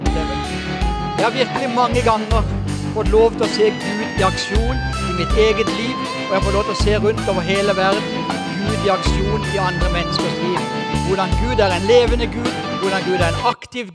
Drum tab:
CC |x-----|------|------|------|
HH |-xxxxx|xxxxxx|xxxxxx|xxxxxx|
SD |---o--|---o--|---o--|---o--|
BD |o-o---|o-o---|o-o---|o-----|

CC |------|------|
HH |xxxxxx|xxxxxx|
SD |---o--|---o--|
BD |o-o---|o-o---|